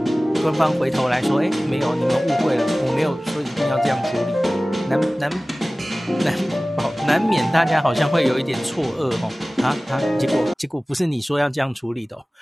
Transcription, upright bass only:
X:1
M:4/4
L:1/8
Q:"Swing" 1/4=205
K:Bb
V:1 name="Upright bass" clef=bass
_A,,2 _G,,2 F,,2 E,,2 | _D,,2 B,,,2 F,,2 D,,2 | C,, z E,,2 F,, z C,2 | B,,2 A,, z F,,2 G,,2 |
F,,2 E,,2 D,,2 C,,2 | B,,,2 G,,,2 A,,,2 B,,,2 | D,,2 ^E,,2 G,,2 D,2 | C,2 A,, z G,,2 F,, z |
E,,2 C,,2 B,,,2 C,,2 |]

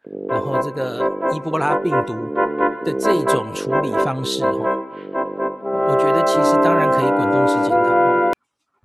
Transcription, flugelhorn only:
X:1
M:6/8
L:1/8
Q:3/8=87
K:C
V:1 name="Flugelhorn"
z E E z E E | z F F z F F | z E E z E E | z E E z E E |
c6 | B3 B3 |]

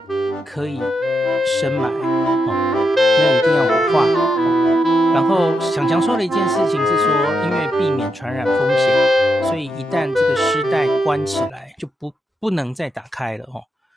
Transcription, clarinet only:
X:1
M:2/4
L:1/8
Q:1/4=125
K:C
V:1 name="Clarinet"
G z2 B | c3 G | E E F G | c2 B A |
G F E2 | E2 G G | E E F G | _A2 _B B |
G z2 B | c3 z | z G B A | G3 z |]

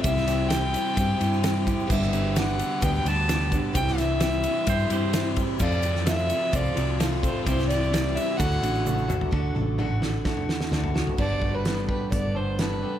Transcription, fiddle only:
X:1
M:4/4
L:1/16
Q:1/4=129
K:G
V:1 name="Fiddle"
e4 g8- g2 z2 | e4 f4 g g a4 z2 | g2 e12 z2 | d4 e4 d4 z2 c2 |
c2 d4 e2 f6 z2 | z16 | d3 B3 B2 d2 c2 B4 |]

